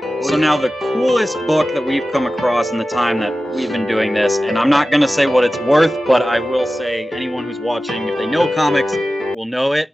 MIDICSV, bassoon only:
0, 0, Header, 1, 2, 480
1, 0, Start_track
1, 0, Tempo, 524476
1, 1467, Time_signature, 4, 2, 24, 8
1, 8553, End_track
2, 0, Start_track
2, 0, Title_t, "Bassoon"
2, 0, Program_c, 0, 70
2, 32, Note_on_c, 0, 36, 81
2, 226, Note_off_c, 0, 36, 0
2, 277, Note_on_c, 0, 38, 84
2, 568, Note_off_c, 0, 38, 0
2, 757, Note_on_c, 0, 36, 103
2, 950, Note_off_c, 0, 36, 0
2, 1000, Note_on_c, 0, 36, 93
2, 1191, Note_off_c, 0, 36, 0
2, 1230, Note_on_c, 0, 41, 85
2, 1623, Note_off_c, 0, 41, 0
2, 1709, Note_on_c, 0, 41, 87
2, 1906, Note_off_c, 0, 41, 0
2, 1952, Note_on_c, 0, 41, 94
2, 2147, Note_off_c, 0, 41, 0
2, 2184, Note_on_c, 0, 41, 81
2, 2482, Note_off_c, 0, 41, 0
2, 2666, Note_on_c, 0, 41, 106
2, 2864, Note_off_c, 0, 41, 0
2, 2906, Note_on_c, 0, 41, 109
2, 3105, Note_off_c, 0, 41, 0
2, 3147, Note_on_c, 0, 41, 92
2, 3345, Note_off_c, 0, 41, 0
2, 3386, Note_on_c, 0, 43, 96
2, 3585, Note_off_c, 0, 43, 0
2, 3624, Note_on_c, 0, 43, 89
2, 3824, Note_off_c, 0, 43, 0
2, 3866, Note_on_c, 0, 43, 106
2, 4065, Note_off_c, 0, 43, 0
2, 4103, Note_on_c, 0, 45, 86
2, 4401, Note_off_c, 0, 45, 0
2, 4579, Note_on_c, 0, 43, 108
2, 4780, Note_off_c, 0, 43, 0
2, 4829, Note_on_c, 0, 43, 89
2, 5026, Note_off_c, 0, 43, 0
2, 5070, Note_on_c, 0, 38, 95
2, 5463, Note_off_c, 0, 38, 0
2, 5548, Note_on_c, 0, 38, 96
2, 5746, Note_off_c, 0, 38, 0
2, 5787, Note_on_c, 0, 38, 90
2, 5985, Note_off_c, 0, 38, 0
2, 6037, Note_on_c, 0, 38, 96
2, 6230, Note_off_c, 0, 38, 0
2, 7231, Note_on_c, 0, 43, 105
2, 7426, Note_off_c, 0, 43, 0
2, 7470, Note_on_c, 0, 43, 88
2, 7764, Note_off_c, 0, 43, 0
2, 7940, Note_on_c, 0, 43, 109
2, 8237, Note_off_c, 0, 43, 0
2, 8422, Note_on_c, 0, 43, 91
2, 8553, Note_off_c, 0, 43, 0
2, 8553, End_track
0, 0, End_of_file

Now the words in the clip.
Oh, so yeah. now the coolest book that we've come across in the time that we've been doing this, and I'm not going to say what it's worth, but I will say anyone who's watching, if they know comics, will know it.